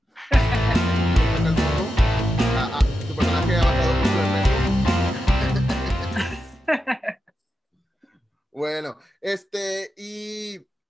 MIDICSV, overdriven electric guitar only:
0, 0, Header, 1, 3, 480
1, 0, Start_track
1, 0, Key_signature, 0, "minor"
1, 0, Tempo, 413508
1, 383, Time_signature, 4, 2, 24, 8
1, 10697, End_track
2, 0, Start_track
2, 0, Title_t, "Overdriven electric guitar"
2, 0, Program_c, 0, 29
2, 381, Note_on_c, 0, 45, 96
2, 392, Note_on_c, 0, 52, 97
2, 399, Note_on_c, 0, 57, 104
2, 851, Note_off_c, 0, 45, 0
2, 856, Note_off_c, 0, 52, 0
2, 860, Note_off_c, 0, 57, 0
2, 862, Note_on_c, 0, 53, 76
2, 873, Note_on_c, 0, 60, 86
2, 880, Note_on_c, 0, 65, 94
2, 1330, Note_off_c, 0, 53, 0
2, 1335, Note_off_c, 0, 60, 0
2, 1337, Note_on_c, 0, 45, 81
2, 1339, Note_off_c, 0, 65, 0
2, 1348, Note_on_c, 0, 52, 92
2, 1356, Note_on_c, 0, 57, 99
2, 1567, Note_off_c, 0, 45, 0
2, 1573, Note_off_c, 0, 52, 0
2, 1577, Note_off_c, 0, 57, 0
2, 1586, Note_on_c, 0, 45, 67
2, 1587, Note_on_c, 0, 52, 69
2, 1770, Note_off_c, 0, 45, 0
2, 1771, Note_off_c, 0, 52, 0
2, 1814, Note_on_c, 0, 50, 92
2, 1825, Note_on_c, 0, 57, 102
2, 1832, Note_on_c, 0, 62, 108
2, 2045, Note_off_c, 0, 50, 0
2, 2050, Note_off_c, 0, 57, 0
2, 2053, Note_off_c, 0, 62, 0
2, 2294, Note_on_c, 0, 45, 98
2, 2301, Note_on_c, 0, 52, 96
2, 2308, Note_on_c, 0, 57, 112
2, 2524, Note_off_c, 0, 45, 0
2, 2527, Note_off_c, 0, 52, 0
2, 2530, Note_off_c, 0, 57, 0
2, 2544, Note_on_c, 0, 45, 64
2, 2545, Note_on_c, 0, 52, 73
2, 2727, Note_off_c, 0, 45, 0
2, 2728, Note_off_c, 0, 52, 0
2, 2764, Note_on_c, 0, 46, 89
2, 2775, Note_on_c, 0, 53, 80
2, 2783, Note_on_c, 0, 58, 86
2, 2997, Note_off_c, 0, 46, 0
2, 3003, Note_off_c, 0, 53, 0
2, 3007, Note_off_c, 0, 58, 0
2, 3721, Note_on_c, 0, 53, 99
2, 3728, Note_on_c, 0, 60, 95
2, 3736, Note_on_c, 0, 65, 106
2, 3955, Note_off_c, 0, 53, 0
2, 3959, Note_off_c, 0, 60, 0
2, 3963, Note_off_c, 0, 65, 0
2, 3967, Note_on_c, 0, 45, 68
2, 3974, Note_on_c, 0, 52, 77
2, 4158, Note_off_c, 0, 45, 0
2, 4161, Note_off_c, 0, 52, 0
2, 4195, Note_on_c, 0, 48, 92
2, 4204, Note_on_c, 0, 55, 94
2, 4210, Note_on_c, 0, 60, 100
2, 4659, Note_off_c, 0, 55, 0
2, 4672, Note_off_c, 0, 48, 0
2, 4673, Note_on_c, 0, 55, 84
2, 4680, Note_off_c, 0, 60, 0
2, 4684, Note_on_c, 0, 62, 85
2, 4688, Note_on_c, 0, 67, 90
2, 5139, Note_off_c, 0, 55, 0
2, 5144, Note_on_c, 0, 48, 95
2, 5153, Note_on_c, 0, 55, 87
2, 5157, Note_off_c, 0, 62, 0
2, 5160, Note_off_c, 0, 67, 0
2, 5161, Note_on_c, 0, 60, 101
2, 5384, Note_off_c, 0, 48, 0
2, 5387, Note_off_c, 0, 55, 0
2, 5397, Note_off_c, 0, 60, 0
2, 5397, Note_on_c, 0, 48, 57
2, 5401, Note_on_c, 0, 55, 67
2, 5594, Note_off_c, 0, 48, 0
2, 5596, Note_off_c, 0, 55, 0
2, 5629, Note_on_c, 0, 53, 88
2, 5640, Note_on_c, 0, 60, 97
2, 5645, Note_on_c, 0, 65, 102
2, 5871, Note_off_c, 0, 53, 0
2, 5877, Note_off_c, 0, 60, 0
2, 5879, Note_off_c, 0, 65, 0
2, 6123, Note_on_c, 0, 48, 85
2, 6134, Note_on_c, 0, 55, 96
2, 6136, Note_on_c, 0, 60, 96
2, 6352, Note_off_c, 0, 48, 0
2, 6356, Note_off_c, 0, 55, 0
2, 6365, Note_off_c, 0, 60, 0
2, 6366, Note_on_c, 0, 48, 63
2, 6370, Note_on_c, 0, 55, 68
2, 6560, Note_off_c, 0, 48, 0
2, 6562, Note_off_c, 0, 55, 0
2, 6597, Note_on_c, 0, 48, 83
2, 6608, Note_on_c, 0, 55, 83
2, 6616, Note_on_c, 0, 60, 100
2, 6832, Note_off_c, 0, 60, 0
2, 6834, Note_off_c, 0, 48, 0
2, 6839, Note_on_c, 0, 53, 88
2, 6841, Note_off_c, 0, 55, 0
2, 6846, Note_on_c, 0, 60, 86
2, 6857, Note_on_c, 0, 65, 90
2, 7319, Note_off_c, 0, 53, 0
2, 7323, Note_off_c, 0, 60, 0
2, 7324, Note_on_c, 0, 48, 94
2, 7328, Note_off_c, 0, 65, 0
2, 7335, Note_on_c, 0, 55, 86
2, 7342, Note_on_c, 0, 60, 110
2, 7802, Note_off_c, 0, 48, 0
2, 7804, Note_off_c, 0, 60, 0
2, 7807, Note_on_c, 0, 53, 97
2, 7808, Note_off_c, 0, 55, 0
2, 7818, Note_on_c, 0, 60, 98
2, 7828, Note_on_c, 0, 65, 109
2, 8044, Note_off_c, 0, 53, 0
2, 8049, Note_off_c, 0, 60, 0
2, 8054, Note_off_c, 0, 65, 0
2, 10697, End_track
3, 0, Start_track
3, 0, Title_t, "Muted overdriven electric guitar strokes"
3, 2059, Note_on_c, 9, 29, 57
3, 2175, Note_off_c, 9, 29, 0
3, 5883, Note_on_c, 9, 29, 57
3, 5999, Note_off_c, 9, 29, 0
3, 10697, End_track
0, 0, End_of_file